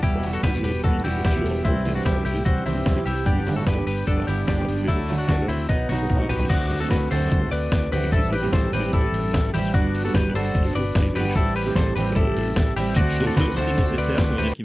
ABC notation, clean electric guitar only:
X:1
M:4/4
L:1/16
Q:1/4=148
K:Dmix
V:1 name="Clean electric guitar"
[EG]3 [FA] [GB]2 [GB]2 [FA]2 [EG]2 [EG]4 | [CE]3 [DF] [EG]2 [EG]2 [CF]2 [CE]4 [EG]2 | [DG]3 [FA] [GB]2 [GB]2 [DA]2 [EG]2 [DG]4 | [A,E]3 [DF] [DF]2 [CE]2 [B,^D]2 [DF]4 [GB]2 |
[DF]3 [FA] [FB]2 [Ac]4 [Bd]4 [GB]2 | [EA]2 [GB]2 [Ac]2 [GB]2 [EA]6 [EG]2 | [DF]3 [FA] [GB]2 [Ac]4 [Bd]4 [GB]2 | [EA]2 [GB]2 [Ac]2 [GB]2 [EA]6 [EG]2 |
[DF]3 [FA] [FB]2 [Ac]4 [Bd]4 [GB]2 |]